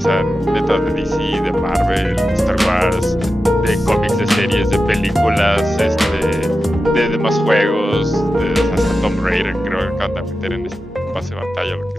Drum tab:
CC |----------------|----------------|----------------|----------------|
HH |----------------|x-x-x-x-x-xxx-x-|x-o-x-x-x-x-x-xx|x-x-x-x-x-xxx-x-|
CP |----------------|--------x-------|--------x-------|--------x-------|
SD |----------------|--------o-------|--------o-------|--------o-------|

CC |----------------|--x-------------|----------------|
HH |----------------|----------------|----------------|
CP |----------------|----------------|----------------|
SD |----------------|o---------------|----------------|